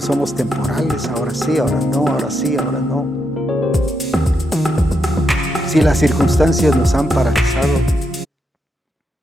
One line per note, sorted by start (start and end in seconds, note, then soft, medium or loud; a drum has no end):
0.00 1.62 C#3 medium
0.00 3.70 C#3 medium
0.00 1.63 G#3 medium
0.00 1.64 A#3 medium
0.00 3.71 A#3 medium
0.00 1.64 C4 medium
0.00 3.70 C4 medium
0.00 1.68 F4 medium
0.00 1.66 G#4 medium
0.00 cross-stick medium
0.00 low bongo medium
0.00 shaker soft
0.12 high bongo medium
0.12 shaker medium
0.26 shaker soft
0.38 shaker medium
0.51 cross-stick medium
0.51 high bongo medium
0.51 shaker medium
0.64 low conga medium
0.64 shaker medium
0.77 low bongo medium
0.77 shaker soft
0.90 cross-stick medium
0.90 low conga medium
0.90 shaker medium
1.04 low bongo medium
1.16 high bongo medium
1.16 shaker medium
1.29 shaker soft
1.42 cross-stick medium
1.42 shaker medium
1.55 shaker medium
1.65 3.69 C#3 medium
1.65 3.70 G#3 medium
1.65 3.71 A#3 medium
1.65 3.72 A#4 medium
1.65 low conga medium
1.65 shaker medium
1.69 3.71 C4 medium
1.69 3.72 D#4 medium
1.81 shaker soft
1.93 shaker medium
2.07 cross-stick medium
2.07 low bongo medium
2.07 shaker soft
2.19 high bongo medium
2.19 shaker medium
2.33 shaker soft
2.45 low bongo soft
2.45 shaker medium
2.58 cross-stick medium
2.58 high bongo medium
2.58 shaker medium
3.36 3.48 F4 medium
3.36 3.48 A#4 medium
3.49 3.62 G#4 medium
3.49 3.61 C#5 medium
3.62 3.87 G4 medium
3.62 3.87 C5 medium
3.74 7.84 C#3 medium
3.74 7.84 F#3 medium
3.74 7.84 F4 medium
3.74 kick loud
3.74 shaker medium
3.88 shaker medium
4.00 open hi-hat medium
4.00 shaker loud
4.14 4.51 D#2 loud
4.14 cross-stick medium
4.14 shaker medium
4.26 kick medium
4.26 shaker medium
4.40 shaker medium
4.52 4.77 D#3 loud
4.52 open hi-hat medium
4.52 shaker loud
4.65 cross-stick medium
4.65 shaker medium
4.78 4.91 D#2 loud
4.78 kick loud
4.78 shaker medium
4.91 5.16 D#2 medium
4.91 shaker soft
5.04 cross-stick medium
5.04 open hi-hat medium
5.04 shaker medium
5.17 5.29 C#2 medium
5.30 kick loud
5.30 clap loud
5.30 shaker medium
5.43 shaker medium
5.55 cross-stick medium
5.55 open hi-hat soft
5.55 shaker medium
5.69 shaker medium
5.81 6.19 D#2 loud
5.81 kick loud
5.81 shaker medium
5.95 shaker medium
6.07 open hi-hat medium
6.07 shaker loud
6.21 6.58 D#2 loud
6.21 cross-stick medium
6.21 shaker medium
6.33 kick medium
6.33 shaker medium
6.47 shaker medium
6.59 6.97 D#2 medium
6.59 open hi-hat medium
6.59 shaker loud
6.72 cross-stick medium
6.72 shaker medium
6.85 kick loud
6.85 shaker medium
6.98 shaker soft
7.11 7.36 C#2 medium
7.11 cross-stick medium
7.11 open hi-hat medium
7.11 shaker medium
7.36 7.61 A#1 loud
7.36 kick loud
7.36 clap loud
7.36 shaker medium
7.50 shaker medium
7.62 7.75 C#2 medium
7.62 open hi-hat soft
7.62 shaker medium
7.76 7.88 A#1 medium
7.76 shaker medium
7.88 8.26 G#3 medium
7.88 8.26 C4 medium
7.88 8.26 C#4 medium
7.88 kick loud
7.88 shaker medium
8.01 shaker medium
8.14 open hi-hat medium
8.14 shaker loud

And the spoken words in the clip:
somos temporales, ahora sí, ahora no, ahora sí, ahora no. Si las circunstancias nos han paralizado.